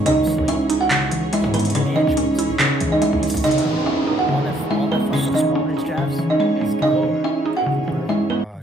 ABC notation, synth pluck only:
X:1
M:4/4
L:1/8
Q:1/4=142
K:C#m
V:1 name="Synth pluck" clef=bass
C, E, C D C, E, G, G, | C, E, C E C, E, G, G, | C, E, C D C, E, G, G, | C, E, C D C, E, G, G, |
C, E, C D C, E, G, G, |]